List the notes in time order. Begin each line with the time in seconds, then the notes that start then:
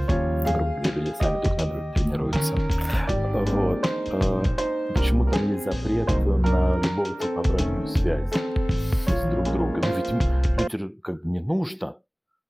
Already playing: C5
0.08 D#2 F3 G3 C#4 F4 C#5, kick, closed hi-hat
0.45 G#4 F5, closed hi-hat
0.84 snare, closed hi-hat
1.06 closed hi-hat
1.20 G4 D#5, kick, closed hi-hat
1.44 F2, kick, closed hi-hat
1.59 D#2, closed hi-hat
1.96 D#2, kick, closed hi-hat
2.33 D#3 C#4 A#4, snare, closed hi-hat
2.57 kick, snare
2.70 D#2, kick, closed hi-hat
2.93 kick
3.07 G#1 G4 D5, kick, closed hi-hat
3.46 G#3 A#3 C4 D4, closed hi-hat
3.83 D#4 C5, snare, closed hi-hat
4.06 muted upright bass stroke, closed hi-hat
4.21 A#1, kick, closed hi-hat
4.44 kick, closed hi-hat
4.58 D#4 C5, closed hi-hat
4.96 C2 G3 A#3 C4 D4 A#4, kick, closed hi-hat
5.27 A#4
5.33 C4 G#4, snare, closed hi-hat
5.71 A#1, open hi-hat
6.07 C2 F#3 A#3 D#4 C5, kick, closed hi-hat
6.44 D4 A#4, closed hi-hat
6.83 snare, closed hi-hat
7.05 closed hi-hat
7.20 C4 A4, closed hi-hat
7.44 C2, kick, closed hi-hat
7.58 F1 D#3 A3 C#4, closed hi-hat
7.82 muted upright bass stroke
7.95 F1, kick, closed hi-hat
8.32 C4 A4, snare, closed hi-hat
8.56 kick
8.69 A1, kick, open hi-hat
8.93 kick
9.07 A#1 F4 C#5, kick, closed hi-hat
9.45 G#3 A#3 C#4, closed hi-hat
9.83 F4 C5, snare, closed hi-hat
10.05 muted upright bass stroke, closed hi-hat
10.20 C2, kick, closed hi-hat
10.43 kick, closed hi-hat
10.58 F4 C5, closed hi-hat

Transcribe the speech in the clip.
группы, где люди сами друг на друга тренируются. Вот. А почему там есть запрет на любого типа обратную связь с друг другом? Ну, ведь им людям как бы не нужно.